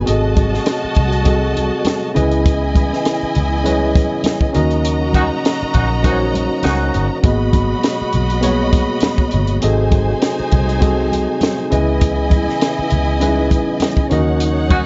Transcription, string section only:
0, 0, Header, 1, 2, 480
1, 0, Start_track
1, 0, Key_signature, 5, "minor"
1, 0, Tempo, 597015
1, 60, Time_signature, 4, 2, 24, 8
1, 11947, End_track
2, 0, Start_track
2, 0, Title_t, "String section"
2, 0, Program_c, 0, 48
2, 59, Note_on_c, 0, 66, 90
2, 59, Note_on_c, 0, 75, 90
2, 59, Note_on_c, 0, 81, 97
2, 1708, Note_off_c, 0, 66, 0
2, 1708, Note_off_c, 0, 75, 0
2, 1708, Note_off_c, 0, 81, 0
2, 1728, Note_on_c, 0, 75, 91
2, 1733, Note_on_c, 0, 64, 91
2, 1734, Note_on_c, 0, 80, 99
2, 3623, Note_off_c, 0, 75, 0
2, 3625, Note_off_c, 0, 64, 0
2, 3625, Note_off_c, 0, 80, 0
2, 3656, Note_on_c, 0, 66, 90
2, 3657, Note_on_c, 0, 75, 87
2, 3660, Note_on_c, 0, 82, 98
2, 5787, Note_off_c, 0, 66, 0
2, 5787, Note_off_c, 0, 75, 0
2, 5788, Note_off_c, 0, 82, 0
2, 5816, Note_on_c, 0, 66, 89
2, 5819, Note_on_c, 0, 75, 88
2, 5822, Note_on_c, 0, 83, 97
2, 7707, Note_off_c, 0, 66, 0
2, 7708, Note_off_c, 0, 75, 0
2, 7710, Note_off_c, 0, 83, 0
2, 7744, Note_on_c, 0, 63, 92
2, 7744, Note_on_c, 0, 72, 87
2, 7748, Note_on_c, 0, 80, 99
2, 9391, Note_off_c, 0, 63, 0
2, 9391, Note_off_c, 0, 72, 0
2, 9393, Note_off_c, 0, 80, 0
2, 9429, Note_on_c, 0, 80, 94
2, 9430, Note_on_c, 0, 64, 93
2, 9430, Note_on_c, 0, 75, 91
2, 11314, Note_off_c, 0, 80, 0
2, 11315, Note_off_c, 0, 64, 0
2, 11315, Note_off_c, 0, 75, 0
2, 11341, Note_on_c, 0, 63, 89
2, 11343, Note_on_c, 0, 73, 84
2, 11344, Note_on_c, 0, 78, 97
2, 11947, Note_off_c, 0, 63, 0
2, 11947, Note_off_c, 0, 73, 0
2, 11947, Note_off_c, 0, 78, 0
2, 11947, End_track
0, 0, End_of_file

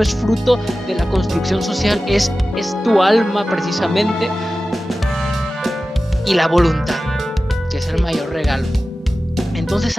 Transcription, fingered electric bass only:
0, 0, Header, 1, 3, 480
1, 0, Start_track
1, 0, Tempo, 620476
1, 44, Time_signature, 4, 2, 24, 8
1, 7676, End_track
2, 0, Start_track
2, 0, Title_t, "Fingered electric bass"
2, 0, Program_c, 0, 33
2, 50, Note_on_c, 0, 32, 102
2, 627, Note_off_c, 0, 32, 0
2, 771, Note_on_c, 0, 32, 98
2, 877, Note_off_c, 0, 32, 0
2, 895, Note_on_c, 0, 44, 85
2, 1010, Note_on_c, 0, 30, 106
2, 1021, Note_off_c, 0, 44, 0
2, 1209, Note_off_c, 0, 30, 0
2, 1380, Note_on_c, 0, 28, 86
2, 1471, Note_off_c, 0, 28, 0
2, 1616, Note_on_c, 0, 32, 85
2, 1730, Note_off_c, 0, 32, 0
2, 1730, Note_on_c, 0, 30, 95
2, 1930, Note_off_c, 0, 30, 0
2, 3891, Note_on_c, 0, 36, 100
2, 4200, Note_off_c, 0, 36, 0
2, 4617, Note_on_c, 0, 33, 93
2, 4814, Note_off_c, 0, 33, 0
2, 5094, Note_on_c, 0, 35, 89
2, 5293, Note_off_c, 0, 35, 0
2, 5461, Note_on_c, 0, 36, 83
2, 5552, Note_off_c, 0, 36, 0
2, 5704, Note_on_c, 0, 31, 93
2, 5794, Note_off_c, 0, 31, 0
2, 5810, Note_on_c, 0, 29, 100
2, 6119, Note_off_c, 0, 29, 0
2, 6535, Note_on_c, 0, 28, 91
2, 6733, Note_off_c, 0, 28, 0
2, 7015, Note_on_c, 0, 28, 97
2, 7257, Note_off_c, 0, 28, 0
2, 7257, Note_on_c, 0, 32, 105
2, 7454, Note_off_c, 0, 32, 0
2, 7500, Note_on_c, 0, 29, 91
2, 7676, Note_off_c, 0, 29, 0
2, 7676, End_track
3, 0, Start_track
3, 0, Title_t, "Muted fingered electric bass strokes"
3, 1249, Note_on_c, 9, 29, 46
3, 1326, Note_off_c, 9, 29, 0
3, 4507, Note_on_c, 9, 29, 46
3, 4585, Note_off_c, 9, 29, 0
3, 5336, Note_on_c, 9, 29, 49
3, 5414, Note_off_c, 9, 29, 0
3, 6432, Note_on_c, 9, 29, 47
3, 6509, Note_off_c, 9, 29, 0
3, 7676, End_track
0, 0, End_of_file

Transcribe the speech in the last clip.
es fruto de la construcción social, es, es tu alma precisamente y la voluntad, que es el mayor regalo. Entonces